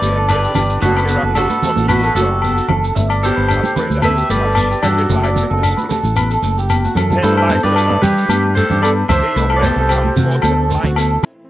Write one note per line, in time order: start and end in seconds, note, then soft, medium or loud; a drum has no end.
0.00 0.46 G1 medium
0.00 0.23 A3 medium
0.00 0.26 B4 medium
0.00 0.26 D5 medium
0.00 shekere medium
0.16 0.42 A4 medium
0.29 0.79 B4 medium
0.29 0.79 D5 medium
0.29 low agogo medium
0.29 shekere medium
0.44 0.55 G4 medium
0.44 shekere soft
0.55 0.77 G1 medium
0.55 0.76 D4 medium
0.55 0.81 G4 medium
0.55 low conga medium
0.55 low agogo medium
0.55 shekere medium
0.69 shekere soft
0.82 1.16 F#1 loud
0.82 1.03 A3 medium
0.82 1.32 F#4 medium
0.82 0.95 A4 medium
0.82 1.32 B4 medium
0.82 shekere medium
0.97 1.22 B4 medium
0.97 low agogo medium
0.97 shekere soft
1.08 1.30 B3 medium
1.08 shekere medium
1.23 1.45 F#1 medium
1.23 1.48 A4 medium
1.35 1.56 D4 medium
1.35 1.86 F#4 medium
1.35 1.88 A4 medium
1.35 low agogo medium
1.35 shekere medium
1.50 1.62 B4 medium
1.50 high conga medium
1.50 shekere soft
1.62 1.84 A3 medium
1.62 1.88 A4 medium
1.62 low conga medium
1.62 shekere medium
1.76 2.09 A1 medium
1.76 high conga medium
1.76 shekere soft
1.88 2.10 B3 medium
1.88 2.14 F#4 medium
1.88 2.02 B4 medium
1.88 2.15 B4 medium
1.88 high conga medium
1.88 low agogo medium
1.88 shekere medium
2.03 2.29 A4 medium
2.03 shekere soft
2.15 2.59 F#1 medium
2.15 2.37 A3 medium
2.15 2.65 F#4 soft
2.15 2.65 A4 medium
2.15 shekere medium
2.30 2.55 G4 medium
2.42 2.64 B3 medium
2.42 low agogo medium
2.42 shekere medium
2.56 2.68 F#4 medium
2.56 shekere soft
2.68 2.90 F#1 medium
2.68 2.90 C4 medium
2.68 2.94 A4 medium
2.68 low conga medium
2.68 low agogo medium
2.84 shekere soft
2.95 3.29 G1 loud
2.95 3.17 A3 medium
2.95 3.09 E5 medium
2.95 shekere loud
3.09 3.35 D5 medium
3.09 low agogo medium
3.09 shekere soft
3.23 3.44 B3 medium
3.23 4.00 G4 medium
3.23 3.99 A4 medium
3.23 4.05 C5 medium
3.23 shekere medium
3.36 3.59 G1 medium
3.36 3.62 B4 medium
3.48 3.71 D4 medium
3.48 low agogo medium
3.48 shekere medium
3.64 3.75 G4 medium
3.64 high conga medium
3.64 shekere soft
3.76 3.97 A3 medium
3.76 4.01 B4 medium
3.76 low conga medium
3.76 shekere medium
3.90 4.22 D2 medium
3.90 high conga medium
3.90 shekere soft
4.02 4.24 B3 medium
4.02 4.16 A4 medium
4.02 4.28 B4 medium
4.02 4.30 E5 medium
4.02 high conga medium
4.02 low agogo medium
4.02 shekere medium
4.17 4.42 G4 medium
4.17 shekere soft
4.29 4.73 G1 medium
4.29 4.50 A3 medium
4.29 4.80 B4 medium
4.29 4.85 D5 medium
4.29 shekere medium
4.44 4.69 A4 medium
4.55 4.77 B3 medium
4.55 low agogo medium
4.55 shekere medium
4.70 4.82 G4 medium
4.70 shekere soft
4.83 5.05 G2 medium
4.83 5.04 D4 medium
4.83 6.93 F#4 medium
4.83 5.09 G4 medium
4.83 6.93 A4 medium
4.83 low conga medium
4.83 low agogo medium
4.83 shekere medium
4.98 shekere soft
5.09 5.43 F#1 medium
5.09 5.31 A3 medium
5.09 5.23 A4 medium
5.09 low conga medium
5.09 shekere medium
5.24 5.49 D5 medium
5.24 low agogo medium
5.24 shekere soft
5.36 5.57 B3 medium
5.36 high conga medium
5.36 low conga medium
5.36 shekere medium
5.50 5.73 F#1 medium
5.50 5.76 A4 medium
5.62 5.83 D4 medium
5.62 low agogo medium
5.62 shekere medium
5.77 5.89 B4 medium
5.77 high conga medium
5.77 shekere soft
5.89 6.10 A3 medium
5.89 6.15 A4 medium
5.89 low conga medium
5.89 shekere medium
6.03 6.36 A1 medium
6.03 high conga medium
6.03 shekere soft
6.16 6.37 B3 medium
6.16 6.30 B4 medium
6.16 low agogo medium
6.16 shekere medium
6.31 6.56 A4 medium
6.31 shekere soft
6.42 6.86 F#1 medium
6.42 6.64 A3 medium
6.42 shekere medium
6.58 6.83 G4 medium
6.58 shekere soft
6.70 6.91 B3 medium
6.70 low agogo medium
6.70 shekere medium
6.84 6.96 F#4 medium
6.84 high conga soft
6.84 shekere soft
6.95 7.17 F#2 medium
6.95 7.17 C4 medium
6.95 7.22 A4 medium
6.95 low conga medium
6.95 low agogo medium
6.95 shekere medium
7.10 low conga medium
7.10 shekere soft
7.22 7.57 G2 loud
7.22 7.44 A3 medium
7.22 7.61 A4 medium
7.22 7.37 B4 medium
7.22 7.63 C5 medium
7.22 shekere medium
7.37 7.63 A4 medium
7.37 low agogo medium
7.49 7.70 B3 medium
7.49 high conga medium
7.49 shekere medium
7.63 7.96 G2 medium
7.63 7.75 G4 medium
7.63 8.01 B4 medium
7.63 8.04 D5 medium
7.76 8.02 A4 medium
7.76 low agogo medium
7.76 shekere medium
7.90 high conga medium
8.02 8.24 G3 medium
8.02 8.53 G4 medium
8.02 8.29 G4 medium
8.02 8.57 B4 medium
8.02 muted clean electric guitar stroke medium
8.02 low conga medium
8.02 shekere medium
8.18 shekere soft
8.29 8.63 G2 medium
8.29 8.50 B3 medium
8.29 8.44 G4 medium
8.29 high conga medium
8.29 low agogo medium
8.29 shekere medium
8.55 8.78 A3 medium
8.55 8.82 A4 medium
8.55 8.82 C5 medium
8.55 shekere medium
8.70 9.02 G2 medium
8.70 8.82 G4 medium
8.70 low conga medium
8.70 shekere soft
8.82 9.05 B3 medium
8.82 8.91 A4 medium
8.82 9.08 B4 medium
8.82 8.90 D5 medium
8.82 low agogo medium
8.82 shekere medium
9.09 9.21 C#2 medium
9.09 9.31 C4 medium
9.09 9.35 C5 medium
9.09 9.54 C5 medium
9.09 9.56 E5 loud
9.09 low conga medium
9.09 low agogo medium
9.09 shekere loud
9.36 9.70 C2 medium
9.36 9.57 A3 medium
9.36 9.50 B4 medium
9.36 shekere medium
9.50 9.76 A4 medium
9.50 low agogo medium
9.57 9.63 D5 medium
9.61 9.84 B3 medium
9.61 11.20 A4 medium
9.61 9.65 B4 medium
9.61 11.19 C5 medium
9.61 high conga medium
9.61 shekere medium
9.66 10.41 G4 medium
9.76 10.09 C2 medium
9.76 9.90 A4 medium
9.89 10.11 C4 medium
9.89 10.15 G4 medium
9.89 low agogo medium
9.89 shekere medium
10.04 high conga medium
10.16 10.38 C3 medium
10.16 10.38 A3 medium
10.16 10.42 F#4 medium
10.16 low conga medium
10.16 shekere medium
10.31 shekere soft
10.42 10.77 D2 medium
10.42 10.64 B3 medium
10.42 10.55 A4 medium
10.42 high conga medium
10.42 low agogo medium
10.42 shekere medium
10.56 10.82 A4 medium
10.70 10.91 A3 medium
10.70 shekere medium
10.83 11.16 D2 medium
10.83 10.96 F#4 medium
10.83 low conga medium
10.83 shekere soft
10.96 11.18 B3 medium
10.96 11.22 A4 medium
10.96 low agogo medium
10.96 shekere medium